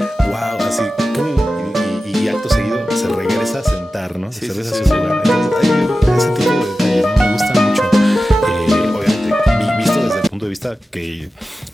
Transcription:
0.01 D#5, ride
0.19 A#2 F5, kick, ride
0.42 F5
0.59 A#3 D4 F4 G#4 D#5, snare, ride
0.78 D5
0.98 A#3 D4 F4 G#4 D5, snare, ride
1.18 B4, ride
1.37 F2 A4, kick, ride
1.47 C5
1.75 A3 C4 F4 A4 D5, snare, ride
2.13 A3 C4 F4 A4, snare, ride
2.33 C5, ride
2.51 A#2 D5, kick, ride
2.71 D5
2.88 A#3 D4 F4 A#4, snare, ride
3.09 G#4
3.25 A#4
3.29 A#3 D4 F4 A#4, snare, ride
3.37 D5
3.50 ride
3.65 D#5, kick, crash
4.72 C#5
4.86 D#3, kick, ride
4.91 D#5
5.10 D#5
5.24 F#3 A#3 D#4 F#4 A#4, snare, ride
5.29 B4
5.52 A#4
5.62 F#3 A#3 D#4 F#4 A#4, snare, ride
5.69 A#4
5.89 G#4
6.02 B2, kick, ride
6.07 F#4
6.18 A#4
6.39 F#3 B3 D#4 F#4 B4, snare, ride
6.46 B4
6.79 F#3 B3 D#4 F#4 B4, snare, ride
7.04 D#5
7.16 G#2 F#5, kick, ride
7.40 F#5
7.54 G#3 C4 D#4 F#4 G#4 D#5, snare, ride
7.78 C5
7.92 G#3 C4 D#4 F#4 G#4 C5, snare, ride
8.16 A#4
8.29 F2 A4, kick, ride
8.43 C5
8.66 A3 C4 D#4 F4 A4, snare, ride
8.71 D#5
9.06 A3 C4 D#4 F4 A4, snare, ride
9.31 D5 D#5
9.40 D#5
9.46 A#2 F5, kick, ride
9.68 F5
9.85 F3 A#3 D4 F4 A#4 D#5, snare, ride
10.10 D5
10.24 snare, ride

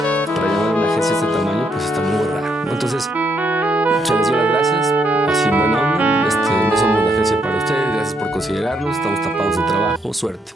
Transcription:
Already playing: D3 A3
0.03 C#5
0.27 E3 G#3 E4
0.74 G#4
0.99 G#3 B4
1.21 G#4
1.46 E4
1.70 D3 A3 F#4
2.42 D4
2.65 C#4
2.90 B3
3.14 E3 E4 G#5
3.38 F#4
3.63 G#4
3.85 B4 G#5
4.09 G#4
4.32 A4
4.57 D3 F#5
5.04 G#4
5.28 F#4 F#5
5.51 E4
5.75 D4
5.98 A2 C#4 A5
6.23 D4
6.46 E4
6.71 G#4
6.95 A4
7.42 D3 F#4 A5
8.14 F#5
8.39 E5
8.62 F#5
8.85 E3 E4 G#5
9.34 G#4
9.57 B4 G#5

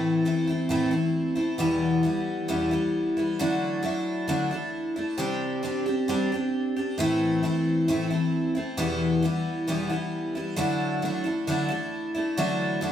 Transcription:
Already playing: A2 E3 A3 C4 E4
0.25 E3 A3 C4 E4
0.47 A3 C4 E4
0.69 A2 E3 A3 C4 E4
0.91 A3 C4 E4
1.36 A3 C4 E4
1.58 E2 B2 E3 G3 B3 E4
2.03 E3 G3 B3 E4
2.48 E2 B2 E3 G3 B3 E4
2.71 E3 G3 B3 E4
3.17 E3 G3 B3 E4
3.39 D3 F#3 A3 D4 E4
3.83 F#3 A3 D4 E4
4.28 D3 F#3 A3 D4 E4
4.51 A3 D4 E4
4.96 A3 D4 E4
5.18 C3 G3 C4 D4 G4
5.63 G3 C4 D4 G4
5.86 C4 D4 G4
6.08 C3 G3 C4 D4 G4
6.32 C4 D4 G4
6.77 C4 D4 G4
6.98 A2 E3 A3 C4 E4
7.43 E3 A3 C4 E4
7.88 A2 E3 A3 C4 E4
8.11 A3 C4 E4
8.55 A3 C4 E4
8.77 E2 B2 E3 G3 B3 E4
9.22 E3 G3 B3 E4
9.67 E2 B2 E3 G3 B3 E4
9.89 E3 G3 B3 E4
10.35 E3 G3 B3 E4
10.56 D3 F#3 A3 D4 E4
11.02 F#3 A3 D4 E4
11.24 A3 D4 E4
11.47 D3 F#3 A3 D4 E4
11.68 A3 D4 E4
12.15 A3 D4 E4
12.37 D3 F#3 A3 D4 E4
12.81 F#3 A3 D4 E4

